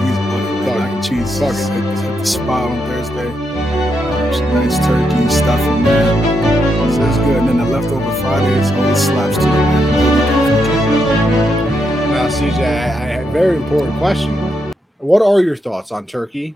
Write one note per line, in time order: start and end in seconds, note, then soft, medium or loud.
0.00 1.13 G2 medium
0.00 1.16 G2 medium
0.00 0.18 D4 soft
0.00 1.16 F#4 medium
0.00 1.17 A4 medium
0.00 1.14 D5 medium
0.19 0.58 D4 soft
0.39 1.18 A4 soft
0.59 0.97 D4 soft
0.78 1.18 F#4 soft
0.98 1.19 D4 soft
1.16 1.53 G1 medium
1.16 2.32 G2 medium
1.16 2.36 G2 medium
1.16 2.32 E4 medium
1.16 2.33 G4 medium
1.16 2.32 C5 medium
1.37 1.75 E4 soft
1.57 2.37 C5 soft
1.76 2.15 E4 soft
1.96 2.37 G4 soft
2.16 2.37 E4 soft
2.34 3.33 D2 soft
2.34 2.72 D2 soft
2.34 3.53 D3 soft
2.34 3.33 F#4 soft
2.34 3.32 A4 soft
2.34 3.33 D5 soft
2.56 2.94 D4 soft
2.76 3.81 A4 soft
2.95 3.33 D4 soft
3.15 3.71 F#4 soft
3.34 3.70 D4 medium
3.34 3.62 D4 soft
3.34 3.70 D5 medium
3.53 4.05 D2 medium
3.53 4.69 D3 soft
3.53 4.05 D3 soft
3.53 5.82 F#3 soft
3.53 5.81 D4 soft
3.53 3.72 F#4 soft
3.53 4.65 B4 medium
3.53 3.72 F#5 soft
3.63 4.60 D4 soft
3.71 3.91 F#4 medium
3.71 4.40 F#4 soft
3.71 3.92 A4 soft
3.71 3.92 F#5 medium
3.71 3.92 A5 soft
3.82 4.97 A4 soft
3.91 4.11 E4 medium
3.91 4.12 F#4 soft
3.91 4.29 D5 soft
3.91 4.00 E5 medium
3.91 4.12 E5 medium
3.91 4.12 F#5 soft
4.02 4.21 F#5 soft
4.11 4.63 D2 medium
4.11 4.63 D3 medium
4.11 4.31 D4 medium
4.11 4.31 A4 soft
4.11 4.19 D5 medium
4.11 4.31 D5 medium
4.11 5.26 A5 soft
4.11 4.31 A5 soft
4.22 5.16 F#5 soft
4.30 4.50 C#4 medium
4.30 4.50 F#4 soft
4.30 4.38 C#5 medium
4.30 4.50 C#5 medium
4.30 5.07 D5 soft
4.30 4.50 F#5 soft
4.41 4.88 F#4 soft
4.50 4.78 A3 soft
4.50 4.69 B3 medium
4.50 4.70 A4 soft
4.50 4.69 B4 medium
4.50 4.70 B4 medium
4.50 4.70 A5 soft
4.61 5.73 D4 soft
4.70 5.21 D2 medium
4.70 5.21 D3 medium
4.70 5.87 D3 medium
4.70 5.08 F#3 medium
4.70 5.07 F#4 medium
4.70 5.08 F#4 medium
4.70 4.90 F#4 soft
4.70 5.27 A4 soft
4.70 4.89 F#5 soft
4.79 5.64 A3 soft
4.88 5.55 F#4 soft
4.88 5.08 A4 soft
4.88 5.07 A5 soft
4.98 6.12 A4 soft
5.07 5.28 A3 medium
5.07 5.27 F#4 soft
5.07 5.15 A4 medium
5.07 5.13 A4 medium
5.07 5.45 D5 soft
5.07 5.27 F#5 soft
5.18 5.36 F#5 soft
5.25 5.78 D3 medium
5.25 5.66 D4 medium
5.25 5.35 F#4 medium
5.25 5.47 A4 medium
5.25 5.64 D5 medium
5.25 5.65 D5 medium
5.25 6.41 A5 medium
5.25 5.47 A5 medium
5.29 5.79 D2 medium
5.37 5.87 F#5 medium
5.45 5.66 F#4 medium
5.45 5.64 G4 medium
5.45 5.86 D5 medium
5.45 5.66 F#5 medium
5.56 5.86 F#4 medium
5.65 8.20 A3 medium
5.65 5.85 A4 medium
5.65 5.85 A5 medium
5.74 5.86 D4 medium
5.84 6.37 A1 medium
5.84 6.98 A2 medium
5.84 6.39 A2 medium
5.84 6.36 A2 medium
5.84 6.98 E3 medium
5.84 6.02 C#4 loud
5.84 6.98 C#4 medium
5.84 6.03 E4 medium
5.84 6.99 F#4 medium
5.84 6.03 C#5 medium
5.84 5.92 C#5 medium
5.84 6.03 C#5 medium
5.93 6.88 C#4 medium
6.03 6.11 C#4 medium
6.03 6.69 E4 medium
6.03 6.23 A4 medium
6.03 6.12 C#5 medium
6.03 6.11 C#5 medium
6.03 6.23 E5 medium
6.13 7.27 A4 medium
6.22 6.43 E4 medium
6.22 6.31 E4 medium
6.22 6.59 C#5 medium
6.22 6.43 C#5 medium
6.22 6.31 E5 medium
6.22 6.43 E5 medium
6.32 6.50 E5 medium
6.42 6.95 A1 medium
6.42 6.94 A2 medium
6.42 6.62 D4 medium
6.42 6.63 A4 medium
6.42 6.62 D5 medium
6.42 6.51 D5 medium
6.42 6.63 E5 medium
6.42 7.57 A5 medium
6.51 7.47 E5 medium
6.60 6.69 C#4 medium
6.60 6.80 E4 medium
6.60 7.37 C#5 soft
6.60 6.81 C#5 medium
6.60 6.82 C#5 medium
6.60 6.69 C#5 medium
6.70 7.18 E4 soft
6.80 7.09 E3 soft
6.80 7.01 B3 medium
6.80 7.01 A4 medium
6.80 7.01 B4 medium
6.80 6.89 B4 medium
6.80 7.01 E5 medium
6.89 8.06 C#4 soft
6.99 7.53 A1 medium
6.99 8.19 A2 medium
6.99 7.52 A2 medium
6.99 7.96 E3 medium
6.99 7.59 A3 medium
6.99 7.96 C#4 medium
6.99 7.21 E4 medium
6.99 7.90 E4 medium
6.99 7.58 A4 medium
6.99 7.59 A4 medium
6.99 7.21 C#5 soft
7.10 7.96 E3 soft
7.19 7.86 E4 soft
7.19 7.41 A4 soft
7.19 7.41 E5 soft
7.29 8.19 A4 soft
7.38 7.58 E4 soft
7.38 7.78 C#5 soft
7.38 7.58 C#5 soft
7.48 7.67 E5 soft
7.58 8.12 A1 medium
7.58 8.11 A2 medium
7.58 7.78 C#5 medium
7.58 8.19 A5 soft
7.68 8.19 E5 soft
7.79 7.99 B4 soft
7.79 8.20 C#5 soft
7.87 8.19 E4 soft
7.98 8.19 E3 soft
7.98 8.35 D4 medium
7.98 8.18 A4 soft
7.98 8.35 D5 medium
7.98 8.36 D5 medium
8.07 8.19 C#4 soft
8.17 8.70 G1 medium
8.17 9.36 G2 medium
8.17 8.70 G2 medium
8.17 10.47 D3 medium
8.17 9.30 B3 medium
8.17 8.37 G4 soft
8.17 8.72 B4 medium
8.17 8.36 D5 soft
8.27 9.24 D4 soft
8.36 8.56 F#4 medium
8.36 9.05 G4 soft
8.36 8.57 B4 soft
8.36 8.43 F#5 medium
8.36 8.57 F#5 medium
8.36 8.57 G5 soft
8.47 9.36 B4 soft
8.56 8.76 E4 medium
8.56 8.77 G4 soft
8.56 8.76 D5 soft
8.56 8.95 D5 soft
8.56 8.76 E5 medium
8.56 8.64 E5 medium
8.67 8.85 G5 soft
8.75 9.29 G1 medium
8.75 9.28 G2 medium
8.75 8.95 D4 medium
8.75 9.35 G4 medium
8.75 8.97 B4 soft
8.75 8.95 D5 medium
8.75 8.96 D5 medium
8.75 8.96 G5 soft
8.75 9.37 B5 soft
8.87 9.37 G5 soft
8.94 9.15 C#4 medium
8.94 9.15 G4 medium
8.94 9.15 C#5 medium
8.94 9.17 C#5 medium
8.94 9.73 D5 soft
8.94 9.15 D5 medium
9.06 9.37 G4 soft
9.14 9.34 D3 soft
9.14 9.23 B3 medium
9.14 9.34 B4 medium
9.14 9.35 B4 medium
9.14 9.36 B4 medium
9.18 9.36 G5 medium
9.25 9.44 D4 soft
9.33 9.86 D2 medium
9.33 9.87 D2 medium
9.33 10.52 D3 medium
9.33 9.72 F#3 loud
9.33 11.64 A3 medium
9.33 9.73 F#4 medium
9.33 9.75 F#4 medium
9.33 9.91 A4 medium
9.38 9.54 F#4 medium
9.38 9.55 D5 medium
9.46 10.40 D4 medium
9.55 10.21 F#4 medium
9.55 9.75 A4 medium
9.55 9.75 F#5 medium
9.65 10.77 A4 medium
9.72 9.93 A3 medium
9.72 9.92 A4 medium
9.72 9.93 A4 medium
9.72 10.11 D5 medium
9.77 9.95 F#4 medium
9.77 9.95 D5 medium
9.84 10.02 F#5 medium
9.91 10.44 D2 medium
9.91 10.31 D4 loud
9.91 10.51 B4 medium
9.91 10.30 D5 medium
9.91 10.31 D5 medium
9.91 11.08 A5 medium
9.95 10.14 A4 medium
9.95 10.14 F#5 medium
10.03 10.53 F#5 medium
10.13 10.32 F#4 medium
10.13 10.53 D5 medium
10.13 10.32 D5 medium
10.22 10.53 F#4 medium
10.29 12.65 A3 medium
10.29 10.69 C#4 medium
10.29 10.52 A4 medium
10.29 10.70 C#5 medium
10.29 10.69 C#5 medium
10.29 10.52 F#5 medium
10.41 10.52 D4 medium
10.50 11.02 A1 medium
10.50 11.69 A2 medium
10.50 11.02 A2 medium
10.50 11.64 E3 medium
10.50 11.08 A4 medium
10.50 10.70 C#5 medium
10.50 10.70 E5 medium
10.60 11.37 E4 medium
10.68 11.47 E3 medium
10.68 10.76 E4 medium
10.68 10.91 A4 medium
10.68 10.90 E5 medium
10.68 10.89 E5 medium
10.72 10.91 C#5 medium
10.79 10.98 A4 medium
10.87 11.08 D4 medium
10.87 10.95 D5 medium
10.87 11.09 D5 medium
10.87 11.17 E5 medium
10.92 11.09 C#5 medium
10.92 11.11 E5 medium
10.99 11.27 A4 medium
11.07 11.61 A1 medium
11.07 11.61 A2 medium
11.07 11.27 C#4 loud
11.07 11.68 E4 medium
11.07 11.29 A4 medium
11.07 11.27 C#5 medium
11.07 11.30 C#5 medium
11.07 12.26 A5 medium
11.18 11.69 E5 medium
11.27 11.47 B3 medium
11.27 11.96 A4 soft
11.27 11.47 B4 medium
11.27 11.47 C#5 medium
11.27 11.47 E5 soft
11.31 11.49 B4 medium
11.38 11.57 E4 soft
11.48 11.70 E3 soft
11.48 11.67 C#4 medium
11.48 11.69 A4 soft
11.48 11.68 C#5 medium
11.48 11.69 C#5 soft
11.59 11.70 E4 soft
11.67 12.20 D2 medium
11.67 12.20 D3 medium
11.67 12.85 D3 medium
11.67 12.64 F#3 medium
11.67 12.63 A3 medium
11.67 12.64 D4 medium
11.67 12.56 F#4 soft
11.67 11.87 F#4 soft
11.67 12.66 D5 medium
11.67 12.67 D5 medium
11.67 11.87 F#5 soft
11.78 12.75 D4 soft
11.88 12.55 F#4 soft
11.88 12.09 A4 soft
11.88 12.08 A5 soft
11.97 13.04 A4 soft
12.07 12.28 F#4 soft
12.07 12.46 D5 soft
12.07 12.28 F#5 soft
12.18 12.36 F#5 soft
12.26 12.80 D2 medium
12.26 12.45 F#3 medium
12.26 12.48 A4 soft
12.26 14.73 A5 soft
12.26 12.48 A5 soft
12.37 14.73 F#5 soft
12.46 12.66 E3 medium
12.46 12.66 F#4 soft
12.46 14.73 D5 soft
12.46 12.65 F#5 soft
12.56 14.20 F#4 soft
12.66 12.86 D3 soft
12.66 14.73 A3 soft
12.66 12.87 A4 soft
12.66 12.87 A5 soft
12.76 13.63 D4 soft
12.86 14.73 D2 soft
12.86 14.01 D3 soft
12.86 13.41 D3 soft
12.86 14.73 F#4 soft
12.86 14.73 A4 soft
12.86 14.73 D5 soft
13.05 13.44 A4 soft
13.24 13.31 A2 soft
13.24 13.32 F#3 soft
13.24 13.33 A3 soft
13.24 13.33 D4 soft
13.24 13.58 G4 soft
13.45 13.82 A4 soft
13.64 14.73 D4 soft
13.82 13.89 A2 soft
13.82 13.90 F#3 soft
13.82 13.90 A3 soft
13.82 13.90 D4 soft
13.82 14.59 A4 soft
14.02 14.73 D3 soft
14.21 14.73 F#4 soft
14.39 14.47 A2 medium
14.39 14.47 F#3 medium
14.39 14.48 A3 soft
14.39 14.48 D4 medium
14.39 14.73 E4 soft
14.61 14.73 A4 soft